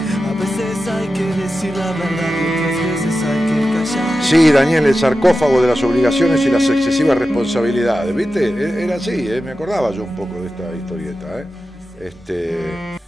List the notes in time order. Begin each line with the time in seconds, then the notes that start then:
0.08 G3
1.04 F#3
1.95 E3
2.99 A3
3.89 B3
4.81 A3
5.28 B3
5.75 C#4
7.29 G#3
7.85 G#3
9.02 F#3
12.48 F3